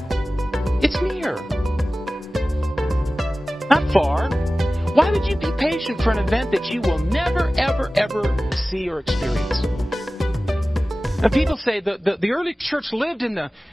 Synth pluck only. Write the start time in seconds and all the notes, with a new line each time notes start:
0.11 B4
0.54 A4
0.95 B4
1.23 B4
1.51 D5
2.36 C5
2.78 A4
3.19 E5
3.48 D5
3.76 D5
4.60 B4
5.03 A4
5.44 B4
5.72 B4
6.00 D5
6.84 C5
7.27 B4
7.68 E5
8.24 C5
9.08 B4
9.51 A4
9.93 B4
10.21 B4
10.49 D5
11.33 C5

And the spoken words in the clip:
It's near. Not far. Why would you be patient for an event that you will never, ever, ever see or experience? And people say the, the, the early church lived in the,